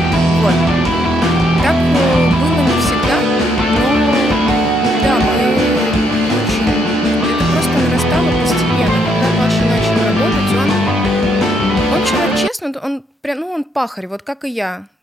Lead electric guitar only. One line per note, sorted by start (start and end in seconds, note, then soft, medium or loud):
0.00 0.11 G4 medium
0.00 0.15 G5 loud
0.13 0.64 E4 medium
0.13 0.70 E5 loud
0.67 0.84 D4 medium
0.67 0.87 D5 medium
0.85 1.02 E4 medium
0.85 1.04 E5 loud
1.05 1.21 E4 medium
1.05 1.24 E5 loud
1.22 1.56 G4 medium
1.22 1.59 G5 loud
1.60 2.10 E4 medium
1.60 2.11 E5 loud
2.14 2.30 D4 medium
2.14 2.34 D5 loud
2.33 2.49 E4 medium
2.33 2.51 E5 loud
2.53 2.68 E4 medium
2.53 2.72 E5 loud
2.71 3.03 D4 medium
2.71 3.04 D5 medium
3.04 3.38 B3 medium
3.04 3.38 B4 loud
3.60 3.76 A3 medium
3.60 3.78 A4 medium
3.77 3.93 D4 medium
3.77 3.94 D5 loud
3.95 4.28 D4 medium
3.95 4.32 D5 loud
4.31 4.48 E4 medium
4.31 4.48 E5 medium
4.47 5.53 F#4 medium
4.47 5.54 F#5 medium
7.23 7.74 G3 medium
7.23 7.74 G4 medium
7.98 8.14 B3 medium
7.98 8.14 B4 medium
8.16 8.49 B3 medium
8.16 8.52 B4 loud
8.51 8.68 A3 medium
8.51 8.69 A4 medium
8.70 8.86 B3 medium
8.70 8.88 B4 medium
8.89 9.05 C4 medium
8.89 9.06 C5 loud
9.05 9.39 E4 medium
9.05 9.43 E5 loud
9.44 10.12 E4 medium
9.44 10.12 E5 loud
10.16 10.66 G3 medium
10.16 10.71 G4 medium
10.69 10.86 A3 medium
10.69 10.87 A4 loud
10.87 11.04 B3 medium
10.87 11.04 B4 medium
11.05 11.39 B3 medium
11.05 11.43 B4 loud
11.41 11.67 A3 medium
11.41 11.70 A4 medium
11.70 12.03 B3 medium
11.70 12.03 B4 loud
12.05 12.14 C4 medium
12.05 12.15 C5 medium
12.16 12.25 D4 medium
12.16 12.25 D5 loud
12.26 12.32 C5 medium
12.31 12.48 D4 medium
12.31 12.48 D5 loud